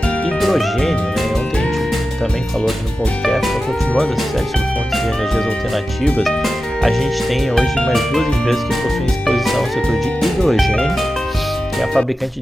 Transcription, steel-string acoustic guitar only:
\new Staff \with { instrumentName = "Steel-string acoustic guitar" } { \time 4/4 \key c \minor \tempo 4 = 159 << { <g bes ees' g'>8 bes4 ees'8 g'8 bes4 ees'8 | <f bes d'>8 bes4 d'8 bes'8 bes4 d'8 | <g b d' g'>8 b4 d'8 g'8 b4 d'8 | g'8 c'4 ees'8 g'8 c'4 ees'8 |
g'8 bes4 ees'8 g'8 bes4 ees'8 | bes'8 bes4 d'8 bes'8 bes4. | g'8 b4 d'8 g'8 b4 d'8 | g'8 c'4 ees'8 g'8 c'4 ees'8 | } \\ { ees4 g4 bes,4 g4 | d4 f4 d4 f4 | g,4 g4 d4 g4 | c4 g4 g,4 g4 |
ees4 g4 bes,4 g4 | d4 f4 d4 ees8 f8 | g,4 g4 d4 g4 | c4 g4 g,4 g4 | } >> }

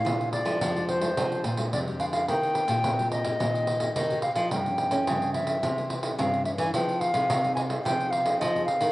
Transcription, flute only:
\new Staff \with { instrumentName = "Flute" } { \time 4/4 \key bes \mixolydian \tempo 4 = 108 f''8 d''4 c''4 r8 d''8 f''16 f''16 | g''4. ees''4. ees''8 f''16 f''16 | g''4. e''4 r8 f''8 e''16 aes''16 | g''8 f''4 aes''8 g''8 f''8 ees''8 f''8 | }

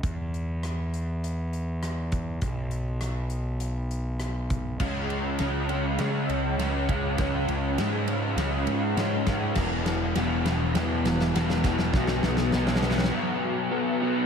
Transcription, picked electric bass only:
\new Staff \with { instrumentName = "Picked electric bass" } { \clef bass \time 4/4 \key cis \minor \tempo 4 = 101 e,1 | b,,1 | cis,4 cis,4 cis8 cis,8 cis,4 | cis,8 cis,8 gis,4 cis,8 gis,8 gis,4 |
e,,4 e,,4 e,8 e,,8 e,,4 | b,,8 b,,8 b,,4 r2 | }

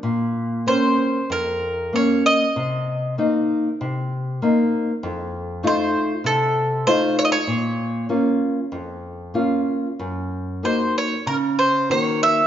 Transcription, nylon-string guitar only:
\new Staff \with { instrumentName = "Nylon-string guitar" } { \time 4/4 \key bes \minor \tempo 4 = 96 bes,4 <bes c' des'>4 f,4 <bes des'>4 | c4 <bes c' ees'>4 c4 <bes c' ees'>4 | f,4 <a ees' f'>4 c4 <a ees' f'>4 | bes,4 <bes des' f'>4 f,4 <bes des' f'>4 |
ges,4 <bes ees' ges'>4 des4 <ees bes ges'>4 | }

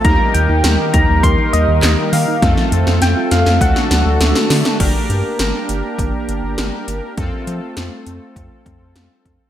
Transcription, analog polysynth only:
\new Staff \with { instrumentName = "Analog polysynth" } { \time 4/4 \key g \minor \tempo 4 = 101 <bes ees' g' bes'>1 | <a c' f' a'>2 <a d' fis' a'>2 | <d' g' bes'>1 | <c' f' a'>1 | }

